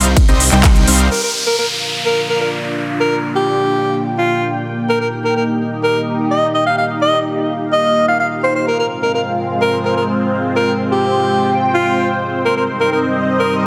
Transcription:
Already playing: analog synth bass C2
0.05 closed hi-hat
0.17 kick, closed hi-hat, ride
0.28 analog synth bass C2, supersaw synth G3 C4 D#4 C5 D#5, closed hi-hat
0.40 open hi-hat
0.52 analog synth bass C2, supersaw synth G3 C4 D#4 C5 G5, clap, closed hi-hat
0.64 kick, clap, closed hi-hat, ride
0.76 closed hi-hat
0.87 analog synth bass C2, supersaw synth G3 C4 D#4 C5 F5, open hi-hat
0.99 closed hi-hat
1.11 analog synth pad A#3 D4 F4 D5 F5, alto saxophone A#4, downlifter
1.23 alto saxophone A#4
1.47 alto saxophone A#4
1.58 alto saxophone A#4
2.06 alto saxophone A#4
2.29 alto saxophone A#4
2.41 alto saxophone A#4
3.00 alto saxophone A#4, analog synth pad G5
3.36 alto saxophone G4
4.18 alto saxophone F4
4.89 analog synth pad D#4 G4 D#5, alto saxophone A#4
5.01 alto saxophone A#4
5.24 alto saxophone A#4
5.36 alto saxophone A#4
5.83 alto saxophone A#4
6.31 alto saxophone D#5
6.54 alto saxophone D#5
6.66 alto saxophone F5
6.78 alto saxophone F5, analog synth pad F5
7.02 alto saxophone D#5
7.73 alto saxophone D#5
8.08 alto saxophone F5
8.20 alto saxophone F5
8.43 alto saxophone C5
8.55 alto saxophone C5
8.67 analog synth pad G#3 C4 F4 C5, alto saxophone A#4
8.79 alto saxophone A#4
9.02 alto saxophone A#4
9.14 alto saxophone A#4
9.62 alto saxophone A#4
9.85 alto saxophone A#4
9.97 alto saxophone A#4
10.56 alto saxophone A#4, analog synth pad G5
10.91 alto saxophone G4
11.74 alto saxophone F4
12.45 analog synth pad G3 C4 D#4 D#5, alto saxophone A#4
12.57 alto saxophone A#4
12.80 alto saxophone A#4
12.92 alto saxophone A#4
13.39 alto saxophone A#4

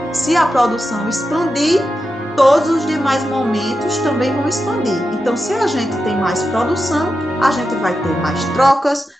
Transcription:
Already playing: double bass section A#1, grand piano F3 F4, bassoon F3, french horn section C4, cello section D#4, clarinet D#4, oboe C5, flute section A#5
0.04 viola section A#3, violin section C#4 C#6
0.22 viola section C#4, grand piano D#4, violin section F4 A#5, flute section G#5
0.40 viola section A#3, violin section C#4 C#6
0.56 french horn section A#3, viola section C#4, cello section C#4, clarinet C#4, violin section F4 A#5, grand piano F4, oboe A#4, flute section A#5
0.76 viola section A#3, violin section C#4 C#6
0.93 grand piano F3, viola section C#4, violin section F4 A#5
1.12 viola section A#3, violin section C#4 C#6
1.28 french horn section C#4, viola section C#4, violin section F4 A#5, grand piano F4, oboe C#5
1.47 viola section A#3, violin section C#4 C#6
1.65 double bass section G#1, grand piano G#2, bassoon F3, viola section G#3, french horn section G#3, cello section F4, clarinet F4, violin section F4 F5, oboe G#4, flute section C6
1.83 viola section C4, violin section G#4 G#5
2.02 french horn section F#3, viola section G#3, grand piano F4, violin section F4 F5, oboe F#4
2.20 french horn section G#3, viola section C4, oboe G#4, violin section G#4 G#5
2.38 viola section G#3, french horn section A#3, grand piano D#4, violin section F4 F5, oboe A#4
2.57 viola section C4, violin section G#4 G#5
2.73 bassoon G#3, viola section G#3, french horn section C4, violin section F4 F5, grand piano F4, cello section G#4, oboe C5, flute section G#5
2.91 viola section C4, violin section G#4 G#5
3.08 viola section G#3, grand piano G#3, violin section F4 F5
3.26 viola section C4, violin section G#4 G#5
3.43 viola section G#3, french horn section C#4, violin section F4 F5, grand piano F4, oboe C#5
3.61 viola section C4, french horn section F4, violin section G#4 G#5, oboe F5
3.78 grand piano G#2, viola section G#3, bassoon G#3, clarinet C4, french horn section D#4, violin section F4 F5, oboe D#5
3.97 viola section C4, violin section G#4 G#5
4.15 bassoon F#3, viola section G#3, grand piano C4, violin section F4 F5
4.33 viola section C4, violin section G#4 G#5
4.51 bassoon F3, viola section G#3, grand piano A#3, violin section F4 F5
4.68 viola section C4, violin section G#4 G#5
4.85 bassoon G#3, viola section G#3, cello section F4, french horn section F4, grand piano F4, violin section F4 F5, oboe F5
5.03 viola section C4, violin section G#4 G#5
5.19 viola section G#3, grand piano G#3, cello section D#4, violin section F4 F5
5.36 viola section C4, violin section G#4 G#5
5.53 viola section G#3, grand piano F4, cello section F4, violin section F4 F5
5.70 viola section C4, violin section G#4 G#5
5.87 double bass section F#1, grand piano F#2, bassoon F#3, viola section A#3, cello section D#4, violin section D#4 A#5, clarinet D#4, french horn section F#4, oboe F#5, flute section A#5
6.25 grand piano D#4
6.58 grand piano C#4, french horn section F4, oboe F5
6.93 bassoon F#3, viola section A#3, cello section D#4, french horn section D#4, violin section D#4 A#5, grand piano D#4, oboe D#5, flute section A#5
7.29 grand piano F#3
7.65 grand piano D#4, french horn section F4, oboe F5
7.85 french horn section D#4, oboe D#5
8.02 double bass section F1, grand piano F2, bassoon F3, viola section A#3, french horn section C#4, cello section F4, clarinet F4, violin section F4 A#5, oboe C#5, flute section A#5
8.40 bassoon D#3, grand piano A#3, cello section C#4

